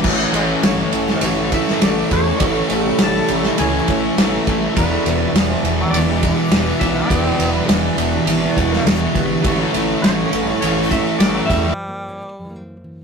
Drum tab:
CC |x---------------|----------------|----------------|----------------|
RD |--x-x-x-x-x-x-x-|x-x-x-x-x-x-x-x-|x-x-x-x-x-x-x-x-|x-x-x-x-x-x-x-x-|
SD |----o--o---oo---|----o--o----o---|----o-------o---|----o------oo---|
BD |o---------o---o-|o---------o---o-|o---------o---o-|o---------o---o-|

CC |----------------|
RD |x-x-x-x-x-x-x-x-|
SD |----o-------o---|
BD |o---------o---o-|